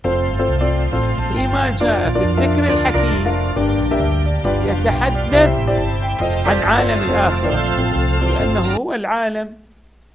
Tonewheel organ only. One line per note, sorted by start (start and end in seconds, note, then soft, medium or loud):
0.04 1.77 A3 medium
0.04 1.77 C4 medium
0.04 1.77 F4 medium
0.04 1.76 C5 medium
1.80 3.52 F3 medium
1.80 3.52 D4 medium
1.80 3.53 F4 medium
1.80 3.53 D5 medium
3.57 3.63 A3 medium
3.57 4.43 D4 medium
3.57 4.43 G4 medium
3.57 4.00 D5 medium
3.63 4.46 A#3 medium
3.99 4.23 G5 medium
4.24 4.43 D5 medium
4.44 5.30 B3 medium
4.44 5.30 F4 medium
4.44 5.29 G4 medium
4.44 4.86 D5 medium
4.87 5.29 D5 medium
5.12 5.55 F5 medium
5.30 6.17 C4 medium
5.30 6.17 E4 medium
5.30 6.17 G4 medium
5.30 5.37 D5 medium
5.35 6.20 E5 medium
5.75 5.99 A5 medium
6.00 6.43 G5 medium
6.19 6.88 C4 medium
6.19 6.88 F4 medium
6.19 7.05 A4 medium
6.19 7.05 D#5 medium
6.89 7.31 A3 medium
6.89 7.32 C4 medium
6.89 7.34 F4 medium
7.32 7.92 F3 soft
7.32 7.92 A3 soft
7.32 7.92 C4 medium
7.32 7.41 D5 medium
7.50 7.94 F4 medium
7.50 7.92 A4 medium
7.50 7.96 C5 medium
7.93 8.18 F3 soft
7.93 8.18 A3 soft
7.93 8.18 C4 medium
7.93 8.64 F4 medium
7.93 8.21 A4 medium
8.19 8.37 G4 medium
8.38 8.65 A4 medium
8.63 8.77 D4 soft
8.63 8.77 F4 medium
8.63 8.77 A#4 medium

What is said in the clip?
فيما جاء في الذكر الحكيم يتحدث عن عالم الآخرة لأنه هو العالم